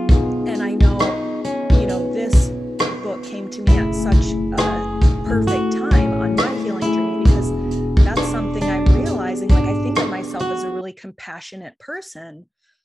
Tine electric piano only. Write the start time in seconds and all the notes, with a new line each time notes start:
Already playing: F#3 B3 D#4 F#4 G#4
0.10 B3 D#4 F4 G#4
1.70 B3 D#4 F4 B4
3.67 A3 C#4 E4 G#4
5.26 A3 C#4 E4 A4
5.90 A3 C#4 E4 G#4
6.82 A3 C#4 E4 G#4
7.25 B3 D4 F#4 G#4
8.85 B3 D4 F#4 G4
8.95 G#4